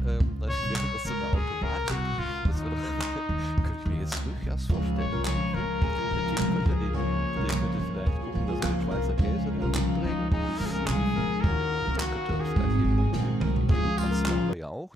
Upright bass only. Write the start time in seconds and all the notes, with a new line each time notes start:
Already playing: C2
0.21 C#2
0.63 C2
1.05 C#2
1.61 C#2
1.89 C2
2.18 C#2
2.45 D#2
2.88 C#2
3.29 D#2
3.85 D#2
4.14 C#2
4.42 C2
4.70 C#2
5.12 C2
5.54 C#2
6.11 C#2
6.38 C2
6.66 C#2
7.36 C2
7.79 C#2
8.35 C#2
8.63 C#2
8.91 C2
9.19 C#2
9.62 C2
10.04 C#2
10.60 C#2
10.88 C2
11.17 C#2
11.44 D#2
11.87 C#2
12.29 D#2
12.57 G#1
12.84 G#1
13.13 A#1
13.41 C2
13.70 C#2